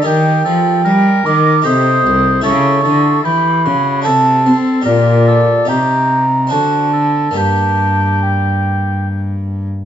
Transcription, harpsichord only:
X:1
M:3/4
L:1/16
Q:1/4=74
K:Gm
V:1 name="Harpsichord"
[EGB]8 [EGA]4 | [=EGA]8 [D^FA]4 | [DG]4 [EG]4 [CD^F]4 | [B,DG]12 |]
V:2 name="Harpsichord" clef=bass
E,2 F,2 G,2 E,2 C,2 C,,2 | ^C,2 D,2 =E,2 C,2 =C,2 C2 | B,,4 C,4 D,4 | G,,8- G,,3 z |]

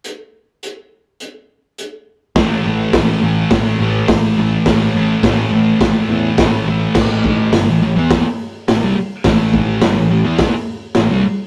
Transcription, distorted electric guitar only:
X:1
M:4/4
L:1/16
Q:1/4=104
K:C
V:1 name="Distorted electric guitar" clef=bass
z16 | [A,,E,A,]2 [A,,E,A,]2 [A,,E,A,]2 [A,,E,A,]2 [A,,E,A,]2 [A,,E,A,]2 [A,,E,A,]2 [A,,E,A,]2 | [A,,E,A,]2 [A,,E,A,]2 [A,,E,A,]2 [A,,E,A,]2 [A,,E,A,]2 [A,,E,A,]2 [A,,E,A,]2 [A,,E,A,]2 | [A,,E,A,]4 [G,,D,] [A,,E,] [A,,E,] [E,B,E]2 z3 [A,,E,] [C,G,] z2 |
[A,,E,A,]4 [G,,D,] [A,,E,] [A,,E,] [E,B,E]2 z3 [A,,E,] [C,G,] z2 |]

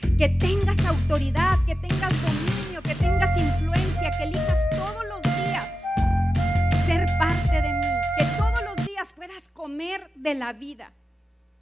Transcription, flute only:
X:1
M:4/4
L:1/16
Q:"Swing 16ths" 1/4=81
K:Ebmix
V:1 name="Flute"
z16 | f3 z2 f2 e3 z2 f3 g- | g2 f3 f3 f6- f z |]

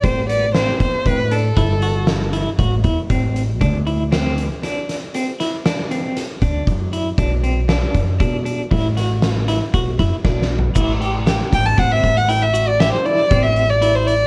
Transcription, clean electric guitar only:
X:1
M:7/4
L:1/8
Q:1/4=118
K:Ador
V:1 name="Clean electric guitar"
C B, C2 C D E F2 E F E C2 | D E C2 D2 C E D C2 D2 E | D C D2 D D E F2 E F E D2 | E G G2 C2 E F G E C2 E2 |]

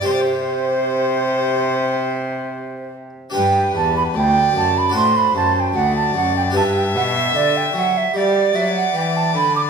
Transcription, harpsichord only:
X:1
M:4/4
L:1/16
Q:1/4=75
K:C
V:1 name="Harpsichord"
[EGc]16 | [K:G] [DGB]8 [DFA]8 | [DGB]16 |]
V:2 name="Harpsichord" clef=bass
C,12- C,3 z | [K:G] G,,2 E,,2 D,,2 F,,2 A,,2 F,,2 D,,2 F,,2 | G,,2 B,,2 D,2 F,2 G,2 F,2 E,2 D,2 |]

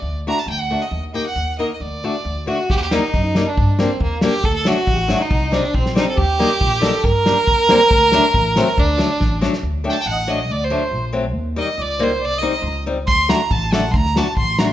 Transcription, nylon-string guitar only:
X:1
M:2/4
L:1/16
Q:1/4=138
K:none
V:1 name="Nylon-string guitar"
z2 [A,D^F] z3 [A,DF] z | z2 [_B,_EG] z3 [B,E_B] z | z2 [A,D^F] z3 [A,DF] z | z2 [G,_B,_E] z3 [G,B,E] z |
z2 [G,_B,D] z3 [G,B,D] z | z2 [^F,A,D] z3 [F,A,D] z | z2 [G,C_E] z3 [G,CD] z | z2 [G,_B,_E] z3 [G,B,E] z |
z2 [G,_B,D] z3 [G,B,C] z | z2 [^F,A,D] z3 [F,A,C] z | z2 [^F,A,D] z3 [F,A,D] z | z2 [^F,A,D] z3 [F,A,D] z |
z2 [^F,A,D] z3 [F,A,C] z | z2 [G,_B,_E] z3 [G,B,E] z | z2 [G,C_E] z3 [G,CE] z | z2 [A,D^F] z3 [A,DA] z |
z2 [A,D^F] z3 [A,DF] z |]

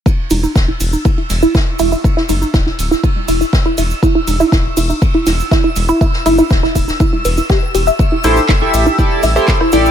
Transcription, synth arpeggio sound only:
X:1
M:4/4
L:1/16
Q:1/4=121
K:Ador
V:1 name="Synth arpeggio sound"
E z E E z E E z E E z E E z E E | z E E z E E z E E z E E z E E z | E E z E E z E E z E E z E E z E | E z E E z E E z E E B E G z G e |
z E E z E E z E E z E E z E E z |]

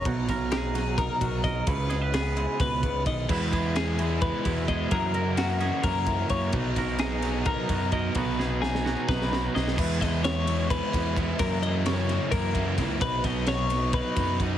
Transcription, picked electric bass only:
X:1
M:7/8
L:1/8
Q:1/4=130
K:B
V:1 name="Picked electric bass" clef=bass
B,,, B,,,4 B,,,2 | C,,4 C,,2 B,,, | E,, E,,4 E,,2 | F,,4 F,,2 F,, |
B,,, B,,,4 F,,2 | B,,,4 B,,,2 B,,, | E,, E,,4 E,,2 | F,,4 F,,2 C,, |
B,,, B,,,4 F,,2 |]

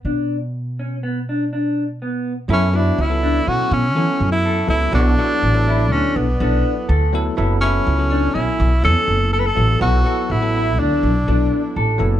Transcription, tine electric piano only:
X:1
M:5/4
L:1/16
Q:1/4=123
K:Bm
V:1 name="Tine electric piano"
z16 z4 | [F,B,EA]2 [F,B,EF]3 [F,B,EA]6 z [F,B,EA]4- [F,B,EA] z [F,B,EA]2 | [F,B,EA]2 [F,B,EA]3 [F,B,EA]6 z [F,B,EA]4- [F,B,EA] z [F,B,EA]2 | [F,B,EA]2 [F,B,EA]3 [F,B,EA]6 z [F,B,EA]4- [F,B,EA] z [F,B,EA]2 |
[F,B,EA]2 [F,B,EA]3 [F,B,EA]6 z [F,B,EA]4- [F,B,EA] z [F,B,EA]2 |]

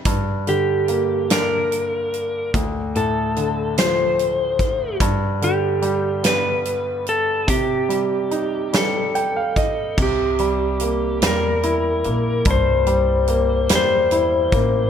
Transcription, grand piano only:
X:1
M:6/8
L:1/16
Q:3/8=48
K:Gm
V:1 name="Grand piano"
z12 | z12 | z12 | z8 g f e2 |
[K:Cmix] z12 | z12 |]
V:2 name="Grand piano" clef=bass
G,,2 D,2 B,2 D6 | D,,2 A,,2 D,2 F,6 | G,,2 D,2 G,2 =B,6 | C,2 G,2 E2 G,6 |
[K:Cmix] C,2 G,2 B,2 G,2 E2 B,2 | G,,2 G,2 B,2 G,2 E2 B,2 |]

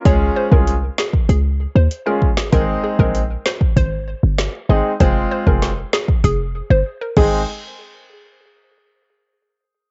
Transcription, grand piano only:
X:1
M:4/4
L:1/16
Q:1/4=97
K:Ab
V:1 name="Grand piano"
[A,DFA]3 [A,DFA] z8 z [A,DFA] z2 | [A,CEA]3 [A,CEA] z8 z2 [A,CEA] z | [A,CFA]3 [A,CFA] z8 z2 [A,CEA]2 | z16 |]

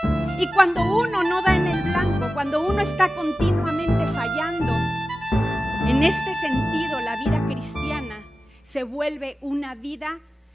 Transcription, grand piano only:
X:1
M:4/4
L:1/16
Q:1/4=125
K:Ddor
V:1 name="Grand piano" clef=bass
[D,,D,F,A,E]2 z4 [A,,,A,,D,F,A,E]2 z4 [D,,D,F,A,E]2 z/2 E,,/2 F,,/2 ^F,,/2 | [G,,,G,,D,A,B,G]2 z4 [D,,D,A,B,G]2 z4 [G,,,G,,D,A,B,G]2 z2 | [A,,,A,,E,A,^CG]2 z4 [E,,,E,,E,A,CG]2 z4 [A,,,A,,E,A,CG]2 z/2 B,,,/2 =C,,/2 ^C,,/2 | [D,,D,F,A,DA]2 z4 [A,,,A,,F,A,DA]2 z4 [A,,,A,,E,A,^CG]2 z2 |
[D,,A,DF]2 z12 z2 |]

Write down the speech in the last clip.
Y cuando uno no da en el blanco, cuando uno está continuamente fallando, en este sentido la vida cristiana se vuelve una vida